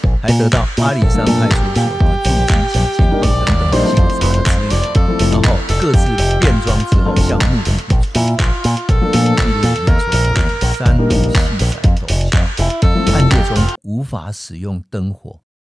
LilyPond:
<<
  \new Staff \with { instrumentName = "Tenor saxophone" } { \time 4/4 \key f \major \tempo 4 = 122 r4. e'8 a'4 g'8 g'8~ | g'2~ g'8 d''4 c''8~ | c''8 c''4 d''8 a'4 r8 a'8 | g'4 f'2 r4 |
r8 e'8 f'4 a'2 | bes'2 r2 | r4. e'8 a'4 g'8 f'8 | }
  \new Staff \with { instrumentName = "Grand piano" } { \time 4/4 \key f \major r2 r16 <f a bes d' a'>16 <f a bes d' a'>8 r4 | r2 r16 <g bes d' ees' bes'>16 r4 <g bes d' ees' c''>16 <f a c' e' c''>16~ | <f a c' e' c''>2~ <f a c' e' c''>16 <f a c' e' a'>16 <f a c' e' a'>8 r4 | r2 r16 <f a c' d' a'>16 <f a c' d' a'>8 r4 |
r2 r16 <f a bes d' a'>16 <f a bes d' a'>8 r4 | r2 r16 <g bes d' ees' bes'>16 <g bes d' ees' bes'>8 r4 | r2 r16 <f a c' e' a'>16 <f a c' e' a'>8 r4 | }
  \new Staff \with { instrumentName = "Picked electric bass" } { \clef bass \time 4/4 \key f \major bes,,8 bes,8 bes,,8 bes,8 bes,,8 bes,8 bes,,8 bes,8 | ees,8 bes,,8 ees,8 bes,,8 ees,8 bes,,8 ees,8 bes,,8 | f,8 f,,8 f,8 f,,8 f,8 f,,8 f,8 f,,8 | f,8 f,,8 f,8 f,,8 f,8 f,,8 f,8 f,,8 |
bes,,8 bes,8 bes,,8 bes,8 bes,,8 bes,8 bes,,8 bes,8 | ees,8 bes,,8 ees,8 bes,,8 ees,8 bes,,8 ees,8 bes,,8 | f,8 f,,8 f,8 f,,8 f,8 f,,8 f,8 f,,8 | }
  \new DrumStaff \with { instrumentName = "Drums" } \drummode { \time 4/4 bd8 hho8 <hc bd>8 hho8 bd8 hho8 <hc bd>8 hho8 | bd8 hho8 <hc bd>8 hho8 bd8 <hho bd>8 <hc bd>8 hho8 | <hh bd>16 hh16 hho16 hh16 <hc hh bd>8 hho16 hh16 <hh bd>8 hho16 hh16 <hc hh bd>8 hho16 hh16 | <hh bd>16 hh16 hho16 hh16 <hc hh bd>8 hho16 hh16 <hh bd>8 <hho bd>16 hh16 <hc hh bd>8 hho16 hh16 |
<hh bd>16 hh16 hho16 hh16 <hc hh bd>8 hho16 hh16 <hh bd>8 hho16 hh16 <hc hh bd>8 hho16 hh16 | <hh bd>16 hh16 hho16 hh16 <hc hh bd>16 hh16 hho16 hh16 <hh bd>8 <hho bd>16 hh16 <hc hh bd>8 hho16 hh16 | <hh bd>16 hh16 hho16 hh16 <hc hh bd>8 hho16 hh16 <hh bd>8 hho16 hh16 <hc hh bd>8 hho16 hh16 | }
>>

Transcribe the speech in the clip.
才得到阿里山派出所什么驻集齐警部等等警察的支援。然后各自变装之后，向目的地出发。记录里面说，由于山路细窄陡峭，暗夜中无法使用灯火，